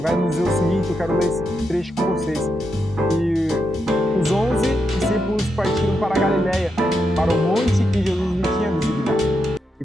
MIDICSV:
0, 0, Header, 1, 5, 480
1, 0, Start_track
1, 0, Tempo, 380228
1, 566, Time_signature, 3, 2, 24, 8
1, 12084, End_track
2, 0, Start_track
2, 0, Title_t, "Grand piano"
2, 0, Program_c, 0, 0
2, 102, Note_on_c, 0, 53, 50
2, 102, Note_on_c, 0, 59, 48
2, 109, Note_on_c, 0, 64, 45
2, 112, Note_on_c, 0, 69, 46
2, 112, Note_on_c, 0, 74, 58
2, 580, Note_on_c, 0, 52, 62
2, 580, Note_on_c, 0, 57, 57
2, 583, Note_on_c, 0, 62, 58
2, 585, Note_on_c, 0, 67, 60
2, 593, Note_on_c, 0, 72, 68
2, 827, Note_off_c, 0, 53, 0
2, 827, Note_off_c, 0, 59, 0
2, 831, Note_off_c, 0, 64, 0
2, 832, Note_off_c, 0, 69, 0
2, 832, Note_off_c, 0, 74, 0
2, 1306, Note_off_c, 0, 52, 0
2, 1306, Note_off_c, 0, 57, 0
2, 1307, Note_off_c, 0, 62, 0
2, 1309, Note_off_c, 0, 67, 0
2, 1313, Note_off_c, 0, 72, 0
2, 1378, Note_on_c, 0, 52, 61
2, 1382, Note_on_c, 0, 57, 56
2, 1384, Note_on_c, 0, 62, 53
2, 1387, Note_on_c, 0, 72, 63
2, 1390, Note_on_c, 0, 67, 52
2, 1982, Note_off_c, 0, 52, 0
2, 1984, Note_off_c, 0, 57, 0
2, 1985, Note_off_c, 0, 62, 0
2, 1987, Note_off_c, 0, 72, 0
2, 1988, Note_off_c, 0, 67, 0
2, 2492, Note_on_c, 0, 53, 52
2, 2500, Note_on_c, 0, 59, 50
2, 2507, Note_on_c, 0, 64, 46
2, 2507, Note_on_c, 0, 69, 48
2, 2513, Note_on_c, 0, 74, 56
2, 2774, Note_off_c, 0, 53, 0
2, 2778, Note_off_c, 0, 59, 0
2, 2782, Note_off_c, 0, 64, 0
2, 2782, Note_off_c, 0, 69, 0
2, 2785, Note_off_c, 0, 74, 0
2, 2973, Note_on_c, 0, 52, 49
2, 2973, Note_on_c, 0, 57, 44
2, 2976, Note_on_c, 0, 62, 45
2, 2977, Note_on_c, 0, 67, 43
2, 2984, Note_on_c, 0, 72, 52
2, 3703, Note_off_c, 0, 52, 0
2, 3703, Note_off_c, 0, 57, 0
2, 3705, Note_off_c, 0, 62, 0
2, 3706, Note_off_c, 0, 67, 0
2, 3709, Note_off_c, 0, 72, 0
2, 3754, Note_on_c, 0, 52, 65
2, 3757, Note_on_c, 0, 57, 61
2, 3762, Note_on_c, 0, 62, 56
2, 3765, Note_on_c, 0, 67, 58
2, 3769, Note_on_c, 0, 72, 68
2, 3906, Note_off_c, 0, 52, 0
2, 3908, Note_off_c, 0, 57, 0
2, 3911, Note_off_c, 0, 62, 0
2, 3912, Note_off_c, 0, 67, 0
2, 3914, Note_off_c, 0, 72, 0
2, 4411, Note_on_c, 0, 57, 45
2, 4414, Note_on_c, 0, 52, 50
2, 4415, Note_on_c, 0, 62, 43
2, 4423, Note_on_c, 0, 67, 45
2, 4425, Note_on_c, 0, 72, 53
2, 4694, Note_off_c, 0, 57, 0
2, 4695, Note_off_c, 0, 52, 0
2, 4696, Note_off_c, 0, 62, 0
2, 4700, Note_off_c, 0, 67, 0
2, 4701, Note_off_c, 0, 72, 0
2, 4887, Note_on_c, 0, 52, 61
2, 4889, Note_on_c, 0, 57, 62
2, 4894, Note_on_c, 0, 67, 58
2, 4897, Note_on_c, 0, 62, 60
2, 4900, Note_on_c, 0, 72, 77
2, 5620, Note_off_c, 0, 52, 0
2, 5621, Note_off_c, 0, 57, 0
2, 5623, Note_off_c, 0, 67, 0
2, 5625, Note_off_c, 0, 62, 0
2, 5626, Note_off_c, 0, 72, 0
2, 5682, Note_on_c, 0, 52, 59
2, 5689, Note_on_c, 0, 57, 51
2, 5690, Note_on_c, 0, 62, 55
2, 5698, Note_on_c, 0, 67, 60
2, 5700, Note_on_c, 0, 71, 65
2, 6294, Note_off_c, 0, 52, 0
2, 6298, Note_off_c, 0, 57, 0
2, 6298, Note_off_c, 0, 62, 0
2, 6302, Note_off_c, 0, 67, 0
2, 6303, Note_off_c, 0, 71, 0
2, 6330, Note_on_c, 0, 55, 60
2, 6334, Note_on_c, 0, 60, 52
2, 6335, Note_on_c, 0, 65, 60
2, 6338, Note_on_c, 0, 71, 55
2, 6345, Note_on_c, 0, 76, 72
2, 6613, Note_off_c, 0, 55, 0
2, 6615, Note_off_c, 0, 60, 0
2, 6615, Note_off_c, 0, 65, 0
2, 6617, Note_off_c, 0, 71, 0
2, 6621, Note_off_c, 0, 76, 0
2, 7119, Note_on_c, 0, 57, 56
2, 7120, Note_on_c, 0, 52, 62
2, 7129, Note_on_c, 0, 62, 53
2, 7129, Note_on_c, 0, 67, 57
2, 7134, Note_on_c, 0, 69, 65
2, 7732, Note_off_c, 0, 52, 0
2, 7732, Note_off_c, 0, 57, 0
2, 7737, Note_off_c, 0, 62, 0
2, 7737, Note_off_c, 0, 67, 0
2, 7739, Note_off_c, 0, 69, 0
2, 7770, Note_on_c, 0, 50, 71
2, 7774, Note_on_c, 0, 60, 64
2, 7775, Note_on_c, 0, 55, 74
2, 7781, Note_on_c, 0, 65, 65
2, 7782, Note_on_c, 0, 71, 82
2, 8052, Note_off_c, 0, 50, 0
2, 8054, Note_off_c, 0, 60, 0
2, 8055, Note_off_c, 0, 55, 0
2, 8058, Note_off_c, 0, 65, 0
2, 8059, Note_off_c, 0, 71, 0
2, 8553, Note_on_c, 0, 53, 64
2, 8562, Note_on_c, 0, 59, 66
2, 8569, Note_on_c, 0, 64, 58
2, 8569, Note_on_c, 0, 69, 63
2, 8577, Note_on_c, 0, 74, 70
2, 9169, Note_off_c, 0, 53, 0
2, 9173, Note_off_c, 0, 59, 0
2, 9176, Note_off_c, 0, 64, 0
2, 9177, Note_off_c, 0, 69, 0
2, 9180, Note_off_c, 0, 74, 0
2, 9205, Note_on_c, 0, 52, 60
2, 9211, Note_on_c, 0, 62, 52
2, 9214, Note_on_c, 0, 57, 53
2, 9217, Note_on_c, 0, 67, 55
2, 9218, Note_on_c, 0, 72, 69
2, 9937, Note_off_c, 0, 52, 0
2, 9941, Note_off_c, 0, 62, 0
2, 9942, Note_off_c, 0, 57, 0
2, 9944, Note_off_c, 0, 67, 0
2, 9944, Note_off_c, 0, 72, 0
2, 10638, Note_on_c, 0, 54, 61
2, 10644, Note_on_c, 0, 59, 56
2, 10648, Note_on_c, 0, 64, 53
2, 10653, Note_on_c, 0, 69, 52
2, 10654, Note_on_c, 0, 73, 69
2, 11373, Note_off_c, 0, 54, 0
2, 11376, Note_off_c, 0, 59, 0
2, 11379, Note_off_c, 0, 64, 0
2, 11381, Note_off_c, 0, 69, 0
2, 11381, Note_off_c, 0, 73, 0
2, 11444, Note_on_c, 0, 52, 62
2, 11446, Note_on_c, 0, 62, 55
2, 11448, Note_on_c, 0, 57, 59
2, 11450, Note_on_c, 0, 67, 55
2, 11460, Note_on_c, 0, 69, 65
2, 12053, Note_off_c, 0, 52, 0
2, 12053, Note_off_c, 0, 62, 0
2, 12055, Note_off_c, 0, 57, 0
2, 12056, Note_off_c, 0, 67, 0
2, 12060, Note_off_c, 0, 69, 0
2, 12084, End_track
3, 0, Start_track
3, 0, Title_t, "Upright bass"
3, 0, Program_c, 1, 32
3, 83, Note_on_c, 1, 38, 66
3, 531, Note_off_c, 1, 38, 0
3, 566, Note_on_c, 1, 31, 78
3, 1792, Note_off_c, 1, 31, 0
3, 1847, Note_on_c, 1, 30, 63
3, 1998, Note_off_c, 1, 30, 0
3, 2007, Note_on_c, 1, 38, 74
3, 3233, Note_off_c, 1, 38, 0
3, 3292, Note_on_c, 1, 33, 59
3, 3441, Note_off_c, 1, 33, 0
3, 3447, Note_on_c, 1, 31, 82
3, 4673, Note_off_c, 1, 31, 0
3, 4718, Note_on_c, 1, 39, 57
3, 4870, Note_off_c, 1, 39, 0
3, 4877, Note_on_c, 1, 38, 79
3, 5348, Note_off_c, 1, 38, 0
3, 5366, Note_on_c, 1, 36, 84
3, 5832, Note_off_c, 1, 36, 0
3, 5844, Note_on_c, 1, 35, 81
3, 6311, Note_off_c, 1, 35, 0
3, 6327, Note_on_c, 1, 33, 75
3, 6790, Note_off_c, 1, 33, 0
3, 6797, Note_on_c, 1, 28, 94
3, 7267, Note_off_c, 1, 28, 0
3, 7279, Note_on_c, 1, 29, 85
3, 7576, Note_off_c, 1, 29, 0
3, 7751, Note_on_c, 1, 33, 78
3, 8224, Note_off_c, 1, 33, 0
3, 8238, Note_on_c, 1, 40, 96
3, 8707, Note_off_c, 1, 40, 0
3, 8720, Note_on_c, 1, 41, 87
3, 9188, Note_off_c, 1, 41, 0
3, 9198, Note_on_c, 1, 45, 82
3, 9667, Note_off_c, 1, 45, 0
3, 9679, Note_on_c, 1, 43, 89
3, 10147, Note_off_c, 1, 43, 0
3, 10168, Note_on_c, 1, 41, 83
3, 10324, Note_off_c, 1, 41, 0
3, 10324, Note_on_c, 1, 38, 55
3, 10477, Note_off_c, 1, 38, 0
3, 10485, Note_on_c, 1, 36, 60
3, 10634, Note_off_c, 1, 36, 0
3, 10643, Note_on_c, 1, 40, 74
3, 11109, Note_off_c, 1, 40, 0
3, 11121, Note_on_c, 1, 38, 88
3, 11416, Note_off_c, 1, 38, 0
3, 11605, Note_on_c, 1, 37, 86
3, 12069, Note_off_c, 1, 37, 0
3, 12084, End_track
4, 0, Start_track
4, 0, Title_t, "Muted upright bass strokes"
4, 7588, Note_on_c, 9, 29, 37
4, 7715, Note_off_c, 9, 29, 0
4, 11438, Note_on_c, 9, 29, 37
4, 11564, Note_off_c, 9, 29, 0
4, 12084, End_track
5, 0, Start_track
5, 0, Title_t, "Drums"
5, 82, Note_on_c, 9, 42, 45
5, 208, Note_off_c, 9, 42, 0
5, 402, Note_on_c, 9, 46, 36
5, 528, Note_off_c, 9, 46, 0
5, 570, Note_on_c, 9, 46, 39
5, 696, Note_off_c, 9, 46, 0
5, 1049, Note_on_c, 9, 46, 39
5, 1175, Note_off_c, 9, 46, 0
5, 1531, Note_on_c, 9, 42, 47
5, 1658, Note_off_c, 9, 42, 0
5, 1839, Note_on_c, 9, 46, 34
5, 1966, Note_off_c, 9, 46, 0
5, 2001, Note_on_c, 9, 46, 40
5, 2127, Note_off_c, 9, 46, 0
5, 2483, Note_on_c, 9, 42, 45
5, 2610, Note_off_c, 9, 42, 0
5, 2807, Note_on_c, 9, 46, 30
5, 2933, Note_off_c, 9, 46, 0
5, 2964, Note_on_c, 9, 42, 48
5, 3091, Note_off_c, 9, 42, 0
5, 3284, Note_on_c, 9, 46, 35
5, 3410, Note_off_c, 9, 46, 0
5, 3439, Note_on_c, 9, 46, 39
5, 3565, Note_off_c, 9, 46, 0
5, 3918, Note_on_c, 9, 42, 41
5, 4044, Note_off_c, 9, 42, 0
5, 4235, Note_on_c, 9, 46, 31
5, 4361, Note_off_c, 9, 46, 0
5, 4408, Note_on_c, 9, 42, 48
5, 4534, Note_off_c, 9, 42, 0
5, 4724, Note_on_c, 9, 46, 33
5, 4850, Note_off_c, 9, 46, 0
5, 4895, Note_on_c, 9, 51, 56
5, 5021, Note_off_c, 9, 51, 0
5, 5367, Note_on_c, 9, 44, 57
5, 5367, Note_on_c, 9, 51, 65
5, 5493, Note_off_c, 9, 44, 0
5, 5493, Note_off_c, 9, 51, 0
5, 5848, Note_on_c, 9, 44, 53
5, 5848, Note_on_c, 9, 51, 64
5, 5975, Note_off_c, 9, 44, 0
5, 5975, Note_off_c, 9, 51, 0
5, 6170, Note_on_c, 9, 51, 46
5, 6174, Note_on_c, 9, 38, 37
5, 6296, Note_off_c, 9, 51, 0
5, 6300, Note_off_c, 9, 38, 0
5, 6333, Note_on_c, 9, 51, 60
5, 6459, Note_off_c, 9, 51, 0
5, 6801, Note_on_c, 9, 44, 59
5, 6801, Note_on_c, 9, 51, 66
5, 6927, Note_off_c, 9, 44, 0
5, 6927, Note_off_c, 9, 51, 0
5, 7126, Note_on_c, 9, 51, 43
5, 7130, Note_on_c, 9, 38, 41
5, 7252, Note_off_c, 9, 51, 0
5, 7256, Note_off_c, 9, 38, 0
5, 7282, Note_on_c, 9, 51, 56
5, 7408, Note_off_c, 9, 51, 0
5, 7766, Note_on_c, 9, 51, 56
5, 7892, Note_off_c, 9, 51, 0
5, 8243, Note_on_c, 9, 44, 49
5, 8243, Note_on_c, 9, 51, 67
5, 8370, Note_off_c, 9, 44, 0
5, 8370, Note_off_c, 9, 51, 0
5, 8559, Note_on_c, 9, 51, 45
5, 8685, Note_off_c, 9, 51, 0
5, 8730, Note_on_c, 9, 44, 58
5, 8730, Note_on_c, 9, 51, 63
5, 8856, Note_off_c, 9, 44, 0
5, 8856, Note_off_c, 9, 51, 0
5, 9040, Note_on_c, 9, 36, 62
5, 9041, Note_on_c, 9, 51, 46
5, 9166, Note_off_c, 9, 36, 0
5, 9167, Note_off_c, 9, 51, 0
5, 9215, Note_on_c, 9, 51, 60
5, 9341, Note_off_c, 9, 51, 0
5, 9529, Note_on_c, 9, 38, 59
5, 9656, Note_off_c, 9, 38, 0
5, 9691, Note_on_c, 9, 44, 53
5, 9691, Note_on_c, 9, 51, 61
5, 9817, Note_off_c, 9, 44, 0
5, 9817, Note_off_c, 9, 51, 0
5, 10004, Note_on_c, 9, 36, 58
5, 10014, Note_on_c, 9, 51, 47
5, 10131, Note_off_c, 9, 36, 0
5, 10141, Note_off_c, 9, 51, 0
5, 10178, Note_on_c, 9, 51, 64
5, 10304, Note_off_c, 9, 51, 0
5, 10657, Note_on_c, 9, 51, 64
5, 10784, Note_off_c, 9, 51, 0
5, 11132, Note_on_c, 9, 44, 47
5, 11132, Note_on_c, 9, 51, 62
5, 11259, Note_off_c, 9, 44, 0
5, 11259, Note_off_c, 9, 51, 0
5, 11440, Note_on_c, 9, 51, 42
5, 11566, Note_off_c, 9, 51, 0
5, 11600, Note_on_c, 9, 44, 60
5, 11600, Note_on_c, 9, 51, 62
5, 11727, Note_off_c, 9, 44, 0
5, 11727, Note_off_c, 9, 51, 0
5, 11919, Note_on_c, 9, 51, 46
5, 12045, Note_off_c, 9, 51, 0
5, 12084, End_track
0, 0, End_of_file